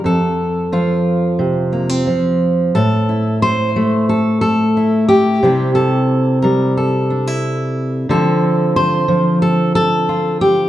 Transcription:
0.04 F2 A4
0.72 F3 F4
1.39 C3
1.73 A#3
1.89 C4
2.07 F3
2.75 A2 A4
3.09 E4
3.42 C5
3.76 A3
4.09 A4
4.41 A4
4.77 E4
5.08 G4
5.43 C3 G3 C4 E4
5.75 A4
6.42 G3 A#4
6.77 A4
7.10 D4
7.27 E4
8.09 D3 F3 C4 F4 A4
8.76 C5
9.08 F3
9.42 A4
9.75 A4
10.09 F4
10.41 G4

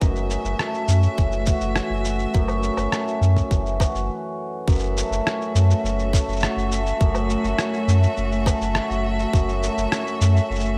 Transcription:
Already playing: E3 B3 C#4 D#4 G#4
0.01 F#1 F#2 A3 F#4 E5, kick, shaker
0.16 shaker
0.30 C#4, shaker
0.45 F#1, shaker
0.59 A3, cross-stick, shaker
0.74 shaker
0.88 F#2 C#4, shaker
1.03 shaker
1.17 F#1 E3, kick, shaker
1.32 shaker
1.46 F#4, kick, shaker
1.61 F#1, shaker
1.76 C#4, cross-stick, shaker
1.90 F#1
2.05 F#4, shaker
2.19 shaker
2.34 F#1 F#2, kick, shaker
2.48 low woodblock, shaker
2.63 C#4, shaker
2.77 F#1, low woodblock, shaker
2.92 A3, cross-stick, shaker
3.08 shaker
3.21 F#2 C#4, shaker
3.37 kick, shaker
3.51 F#1 E3, kick, shaker
3.66 shaker
3.80 F#4, kick, low woodblock, shaker
3.95 F#1, shaker
4.68 F#1 F#2 A3 F#4 E5, kick, shaker
4.71 shaker
4.75 shaker
4.79 shaker
4.83 shaker
4.97 A3, shaker
5.11 F#1, shaker
5.26 C#4, cross-stick, shaker
5.41 shaker
5.54 F#2 A3, shaker
5.70 shaker
5.84 F#1 C#4, shaker
5.99 shaker
6.13 A3, kick, shaker
6.28 F#1, shaker
6.32 shaker
6.36 shaker
6.40 F#4, cross-stick, shaker
6.43 shaker
6.57 F#1, shaker
6.72 A3, shaker
6.86 shaker
7.00 F#1 F#2, kick, shaker
7.15 low woodblock, shaker
7.30 A3, shaker
7.44 F#1, shaker
7.59 C#4, cross-stick, shaker
7.74 shaker
7.88 F#2 A3, shaker
8.03 shaker
8.17 F#1 C#4, shaker
8.32 shaker
8.45 A3, kick, low woodblock, shaker
8.61 F#1, shaker
8.75 F#4, cross-stick, shaker
8.90 F#1, shaker
9.04 A3
9.19 shaker
9.33 F#1 F#2, kick, shaker
9.49 shaker
9.62 A3, shaker
9.78 F#1, shaker
9.91 C#4, cross-stick, shaker
10.07 shaker
10.21 F#2 A3, shaker
10.36 shaker
10.50 F#1 C#4, shaker
10.55 shaker
10.60 shaker
10.65 shaker

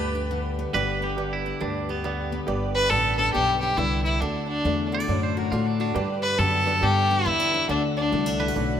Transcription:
Already playing: D2 G2 D3 B3 D4 G4 B4
0.15 D4
0.31 D3
0.59 B3
0.73 G1 G2 D3 B3 D4 G4 B4 D5
1.02 B3 G4
1.17 D3 G4 B4 D5
1.33 E4
1.46 D4
1.61 D2 G2 D4 G4 B4 D5
1.89 B3 G4
2.04 D3 B3 G4 B4 D5
2.32 B3
2.47 G1 G2 G4 B4 D5
2.75 B4
2.90 A1 D3 B3 G4 A4 B4 D5
3.18 D4 G4 A4 B4 D5
3.33 B1 G2 B3 G4 B4 D5
3.61 D4 G4
3.77 C2 D3 D4 E4 G4 B4 D5
4.04 D4 E4
4.20 D2 D3 D4 F#4 A4 D5
4.48 D4
4.65 E2 A3 D4 F#4 A4 D5
4.92 E4 F#4 A4 D5
5.00 F#4
5.08 F#2 A2 D4 F#4 A4 D5
5.23 C5
5.37 F#4 A#4
5.51 A2 A3 F4 F#4 A4 D5
5.66 D4
5.80 D4 F#4
5.94 G2 G4 B4 D5
6.22 B4
6.38 F#2 D3 B3 G4 A4 B4 D5
6.65 D4 G4 B4 D5
6.81 G2 B3 G4 B4 D5
7.11 D4
7.25 E2 D3 B3 E4 G4 B4 D5
7.40 D4
7.54 D4
7.68 D2 D3 D4 F#4 A4 D5
7.97 D4
8.12 C2 A3 B3 F#4 A4 D5
8.26 D4
8.40 E4 F#4 A4 B4 D5
8.48 F#4
8.55 B1 A2 D4 F#4 A4 D5

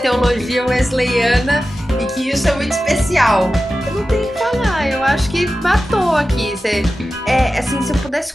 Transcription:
Already playing: C5
0.11 D2 B3 E4 G4 D5, closed hi-hat
0.23 muted clean electric guitar stroke, kick, snare, clap
0.39 E2, muted clean electric guitar stroke, closed hi-hat
0.50 B3 E4 G4 B4, closed hi-hat
0.67 C2 B3 E4 G4 B4, closed hi-hat
0.78 A1, muted clean electric guitar stroke, kick, closed hi-hat
0.94 muted clean electric guitar stroke
1.07 B1 B3 E4 G4 B4, closed hi-hat
1.22 B3 E4 G4 B4, closed hi-hat
1.34 muted clean electric guitar stroke, kick, snare, clap
1.49 C2 B3 E4 G4 B4, closed hi-hat
1.61 G1, muted clean electric guitar stroke, open hi-hat
1.77 G#1, muted clean electric guitar stroke, closed hi-hat
1.89 A1 A3 E4 G4 C5, kick, closed hi-hat
2.17 muted clean electric guitar stroke, closed hi-hat
2.33 C2 A3 E4 G4 C5, closed hi-hat
2.44 muted clean electric guitar stroke, kick, snare, clap
2.59 D2, muted clean electric guitar stroke, closed hi-hat
2.70 A3 E4 G4 C5 E5, closed hi-hat
2.87 C2 A3 E4 G4 D5, closed hi-hat
2.98 G1, muted clean electric guitar stroke, kick, closed hi-hat
3.14 muted clean electric guitar stroke, closed hi-hat
3.26 A1 A3 E4 G4 C5, closed hi-hat
3.41 A3 E4 G4 C5, closed hi-hat
3.53 E5, muted clean electric guitar stroke, kick, snare, clap
3.69 C2 A3 E4 G4 D5, closed hi-hat
3.81 G1 A3 E4 G4 C5, open hi-hat
3.97 G#1, muted clean electric guitar stroke, closed hi-hat
4.09 A1 A3 E4 G4 C5, kick, closed hi-hat
4.26 closed hi-hat
4.36 E5, muted clean electric guitar stroke, closed hi-hat
4.51 C2 A3 E4 G4 D5, closed hi-hat
4.64 muted clean electric guitar stroke, kick, snare, clap
4.79 D2, muted clean electric guitar stroke
4.91 A3 E4 G4 C5, closed hi-hat
5.06 C2 A3 E4 G4 C5, closed hi-hat
5.18 G1, muted clean electric guitar stroke, kick, closed hi-hat
5.34 A3 E4 G4 C5, closed hi-hat
5.46 A1 A3 E4 G4 C5, closed hi-hat
5.61 muted clean electric guitar stroke, closed hi-hat
5.74 muted clean electric guitar stroke, kick, snare, clap
5.89 C2 A3 E4 G4 C5, closed hi-hat
6.01 A#1, muted clean electric guitar stroke, open hi-hat
6.17 B1, muted clean electric guitar stroke, closed hi-hat
6.29 C2 B3 E4 G4 B4, kick, closed hi-hat
6.57 muted clean electric guitar stroke, closed hi-hat
6.72 D2 B3 E4 G4 B4, closed hi-hat
6.84 muted clean electric guitar stroke, kick, snare, clap
6.99 E2, muted clean electric guitar stroke
7.11 B3 E4 G4 B4, closed hi-hat
7.27 C2 B3 E4 G4 D5, snare, closed hi-hat
7.38 A1, muted clean electric guitar stroke, kick, closed hi-hat
7.54 muted clean electric guitar stroke
7.66 B1 B3 E4 G4 B4, closed hi-hat
7.81 B3 E4 G4 B4, closed hi-hat
7.94 muted clean electric guitar stroke, kick, snare, clap

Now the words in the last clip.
teologia é wesleyana e que isso é muito especial. Eu não tenho o que falar, eu acho que matou aqui. Você, é, assim, se eu pudesse